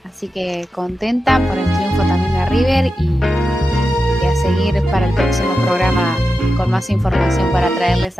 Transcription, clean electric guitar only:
1.28 1.42 C4 medium
1.28 1.43 D#4 medium
1.28 1.43 G#4 medium
1.52 1.64 C4 medium
1.52 1.64 D#4 medium
1.52 1.64 G#4 medium
1.65 1.76 C4 soft
1.65 1.76 D#4 soft
1.65 1.75 G#4 soft
1.77 muted clean electric guitar stroke soft
1.90 2.00 C4 soft
1.90 2.00 D#4 medium
1.90 2.00 G#4 medium
2.01 2.15 C4 medium
2.01 2.14 D#4 medium
2.01 2.13 G#4 medium
2.15 muted clean electric guitar stroke soft
2.26 muted clean electric guitar stroke soft
2.38 muted clean electric guitar stroke soft
2.50 2.64 C4 medium
2.50 2.63 D#4 medium
2.50 2.62 G#4 medium
2.63 muted clean electric guitar stroke soft
2.74 muted clean electric guitar stroke soft
2.86 muted clean electric guitar stroke soft
3.12 muted clean electric guitar stroke soft
3.23 muted clean electric guitar stroke soft
3.36 3.46 A#3 medium
3.36 3.47 F4 medium
3.36 3.48 G#4 medium
3.48 3.59 A#3 medium
3.48 3.59 F4 medium
3.48 3.59 G#4 medium
3.61 muted clean electric guitar stroke soft
3.71 3.86 A#3 medium
3.71 3.85 F4 medium
3.71 3.85 A#4 loud
3.85 muted clean electric guitar stroke soft
3.96 muted clean electric guitar stroke soft
4.09 4.20 A#3 medium
4.09 4.19 F4 medium
4.09 4.19 G#4 medium
4.21 muted clean electric guitar stroke soft
4.34 muted clean electric guitar stroke soft
4.45 4.57 A#3 medium
4.45 4.57 F4 medium
4.45 4.57 G#4 medium
4.57 4.68 A#3 soft
4.57 4.68 F4 medium
4.57 4.67 A#4 medium
4.70 muted clean electric guitar stroke soft
4.83 4.93 A#3 soft
4.83 4.93 F4 medium
4.83 4.92 A#4 medium
4.95 5.08 A#3 medium
4.95 5.06 F4 medium
4.95 5.06 G#4 medium
5.07 muted clean electric guitar stroke soft
5.18 5.32 C#4 medium
5.18 5.32 F4 medium
5.18 5.33 G#4 medium
5.42 5.53 C#4 medium
5.42 5.54 F4 medium
5.42 5.54 G#4 medium
5.56 5.66 C#4 soft
5.56 5.65 F4 medium
5.56 5.65 G#4 medium
5.67 muted clean electric guitar stroke soft
5.80 5.90 C#4 soft
5.80 5.90 F4 medium
5.80 5.89 G#4 medium
5.91 6.05 C#4 medium
5.91 6.04 F4 medium
5.91 6.03 G#4 medium
6.04 muted clean electric guitar stroke soft
6.14 muted clean electric guitar stroke soft
6.28 muted clean electric guitar stroke soft
6.39 6.53 C#4 medium
6.39 6.52 F4 medium
6.39 6.51 G#4 medium
6.52 muted clean electric guitar stroke soft
6.64 muted clean electric guitar stroke soft
6.77 muted clean electric guitar stroke medium
7.01 muted clean electric guitar stroke soft
7.12 muted clean electric guitar stroke soft
7.24 7.34 A#3 medium
7.24 7.35 E4 medium
7.24 7.36 G4 medium
7.36 7.47 A#3 medium
7.36 7.48 E4 medium
7.36 7.48 G4 medium
7.61 7.75 A#3 medium
7.61 7.75 E4 loud
7.61 7.74 A#4 loud
7.75 muted clean electric guitar stroke soft
7.87 muted clean electric guitar stroke soft
7.99 8.05 A#3 soft
7.99 8.05 E4 medium
7.99 8.05 G4 medium

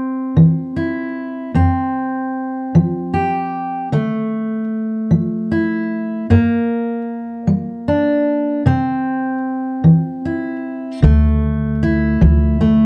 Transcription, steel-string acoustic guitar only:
0.00 1.51 C4 soft
0.37 1.08 E3 soft
0.76 1.51 E4 soft
1.54 2.26 F2 medium
1.54 3.88 C4 soft
2.75 3.46 F3 soft
3.14 3.88 G4 soft
3.92 4.64 D3 medium
3.92 6.25 A3 soft
5.11 5.82 F3 medium
5.52 6.26 E4 soft
6.30 7.01 G2 medium
6.30 8.62 A#3 soft
7.47 8.19 G3 medium
7.88 8.62 D4 soft
8.66 9.37 C3 medium
8.66 10.99 C4 soft
9.84 10.56 E3 soft
10.25 10.99 E4 soft
11.02 11.74 D3 medium
11.02 12.59 A3 soft
11.83 12.85 E4 medium
12.21 12.85 F3 medium
12.61 12.85 A3 soft

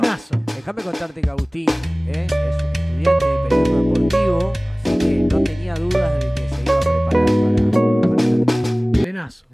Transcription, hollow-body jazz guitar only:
2.32 3.02 D5 medium
3.06 3.20 C#5 loud
3.22 3.50 C#5 medium
3.51 4.07 B4 medium
4.13 4.54 C#5 medium
5.95 6.65 D5 medium
6.69 6.83 C#5 medium
6.86 7.14 C#5 medium
7.15 7.70 B4 medium
7.76 8.17 C#5 medium

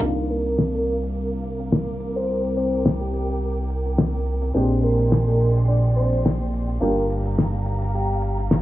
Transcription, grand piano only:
0.01 4.51 A#3 medium
0.01 4.52 D4 medium
0.01 4.52 D#4 medium
0.01 4.52 F4 medium
4.54 6.78 G#3 medium
4.54 6.78 C4 medium
4.54 6.78 D4 medium
4.54 6.79 G4 medium
6.80 8.61 A#3 medium
6.80 8.61 D4 medium
6.80 8.61 F4 medium
6.80 8.61 G4 medium

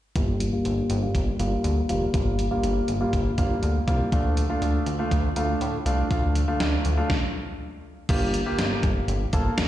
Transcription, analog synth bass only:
0.16 0.50 G1 loud
0.65 0.83 G1 loud
0.90 1.07 G1 loud
1.15 1.32 G1 loud
1.40 1.57 G1 loud
1.64 1.82 D2 medium
1.89 2.06 F1 medium
2.14 2.49 G1 loud
2.64 2.81 G1 loud
2.88 3.06 G1 medium
3.13 3.30 G1 loud
3.38 3.55 G1 medium
3.63 3.80 D2 medium
3.88 4.05 C2 medium
4.12 4.47 D2 loud
4.62 4.79 D2 loud
4.87 5.04 D2 medium
5.11 5.29 D2 loud
5.36 5.54 D2 loud
5.61 5.78 A2 medium
5.86 6.03 C2 medium
6.11 6.45 D2 loud
6.60 6.78 D2 loud
6.85 7.02 D2 loud
8.09 8.44 G1 loud
8.59 8.76 G1 loud
8.83 9.01 G1 loud
9.08 9.25 G1 loud
9.33 9.50 G1 loud
9.58 9.68 D2 medium

